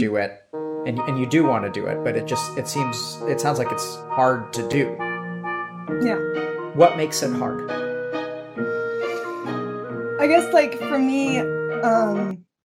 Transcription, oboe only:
0.98 D#5
1.43 D#5
2.33 D#5
2.77 D#5
3.65 D#5
4.10 D#5
5.00 D5
5.45 D5

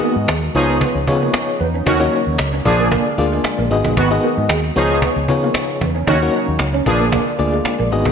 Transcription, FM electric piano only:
Already playing: B3 D#4 F#4 G#4 D#5
0.55 B3 D#4 F4 G#4 C#5
1.08 B3 D#4 F4 G#4 C#5
1.86 A#3 C#4 D#4 F#4 C#5
2.00 A#3 C#4 D#4 F#4 C#5
2.65 A#3 D4 F4 G#4 D5
3.18 A#3 D4 F4 G#4 D5
3.71 B3 D#4 F#4 G#4 D#5
4.11 B3 D#4 F#4 G#4 D#5
4.76 B3 D#4 F4 G#4 C#5
5.29 B3 D#4 F4 G#4 C#5
6.08 A#3 C#4 D#4 F#4 C#5
6.22 A#3 C#4 D#4 F#4 C#5
6.87 A#3 D4 F4 G#4 B4
6.94 D5
7.39 A#3 D4 F4 G#4 D5
7.92 B3 D#4 F#4 G#4 D#5

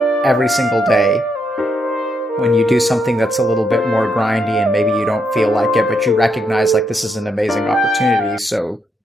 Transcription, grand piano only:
Already playing: D4 F4 A#4 D5
1.58 D#4 G4 A#4 C5
3.70 C4 F4 A4 C5
5.36 D4 F4 A4 C5
7.48 D4 F4 A#4 D5

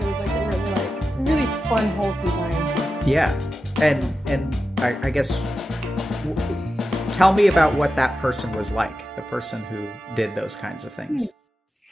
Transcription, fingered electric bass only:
0.01 G1
0.26 D2
0.52 G2
1.01 G1
1.15 C#2
1.26 D2
1.64 D2
2.02 C2
2.26 A1
2.51 D3
3.01 D2
3.13 F#1
3.26 G1
3.63 G1
4.01 G1
4.27 D2
4.52 G2
5.04 G1
5.17 A1
5.30 A#1
5.69 A#1
6.10 A#1
6.37 F2
6.65 A#2
6.92 A#1
7.22 C#2
7.50 D2

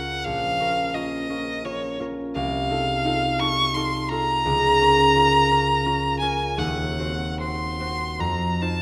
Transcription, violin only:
Already playing: F#5
0.24 F5
0.94 D#5
1.65 C#5
2.35 F5
3.40 C#6
3.74 C6
4.09 A#5
6.20 G#5
6.58 F#5
7.40 C6
8.20 A#5
8.62 A5

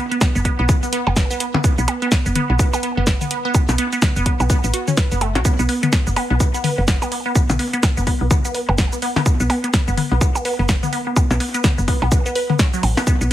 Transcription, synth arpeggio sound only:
0.11 B3
0.21 B3
0.35 B3
0.45 B3
0.59 B3
0.69 B3
0.83 B3
0.93 B3
1.07 B3
1.16 B3
1.31 B3
1.40 B3
1.54 B3
1.64 B3
1.78 B3
1.88 B3
2.02 B3
2.12 B3
2.26 B3
2.36 B3
2.50 B3
2.59 B3
2.74 B3
2.83 B3
2.97 B3
3.07 B3
3.21 B3
3.31 B3
3.45 B3
3.55 B3
3.69 B3
3.78 B3
3.93 B3
4.02 B3
4.16 B3
4.26 B3
4.40 B3
4.50 B3
4.64 B3
4.74 F#4
4.88 C#4
4.97 B4
5.11 B3
5.21 A3
5.35 F#4
5.45 B3
5.59 B3
5.69 B3
5.83 B3
5.93 B3
6.07 B3
6.16 B3
6.30 B3
6.40 B3
6.54 B3
6.64 B3
6.78 B3
6.88 B3
7.02 B3
7.12 B3
7.26 B3
7.35 B3
7.50 B3
7.59 B3
7.73 B3
7.83 B3
7.97 B3
8.07 B3
8.21 B3
8.31 B3
8.45 B3
8.55 B3
8.69 B3
8.78 B3
8.93 B3
9.02 B3
9.16 B3
9.26 B3
9.40 B3
9.50 B3
9.64 B3
9.74 B3
9.88 B3
9.97 B3
10.12 B3
10.21 B3
10.35 B3
10.45 B3
10.59 B3
10.69 B3
10.83 B3
10.93 B3
11.07 B3
11.16 B3
11.31 B3
11.40 B3
11.54 B3
11.64 B3
11.78 B3
11.88 B3
12.02 B3
12.12 B3
12.26 B3
12.35 B4
12.50 B3
12.59 C#4
12.73 F#3
12.97 B3
13.07 B3
13.21 B3

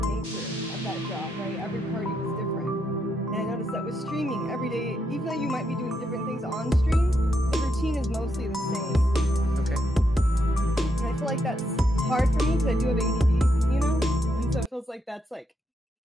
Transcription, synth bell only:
0.03 C6
0.44 E6
0.84 D6
1.05 C6
2.06 B5
2.26 C6
2.67 D6
3.28 C6
3.69 E6
4.08 D6
4.28 C6
5.30 B5
5.50 C6
5.91 D6
6.52 C6
6.92 E6
7.33 D6
7.53 C6
8.55 B5
8.75 C6
9.16 D6
9.76 C6
10.17 E6
10.56 D6
10.77 C6
11.79 B5
11.98 C6
12.40 D6
13.01 C6
13.41 E6
13.81 D6
14.02 C6

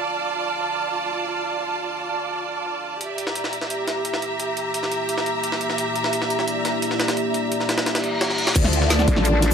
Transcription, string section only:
Already playing: F4 D5 A5
3.01 G4
3.07 E5
3.16 A#5
8.56 F4
8.63 A5
8.83 D5

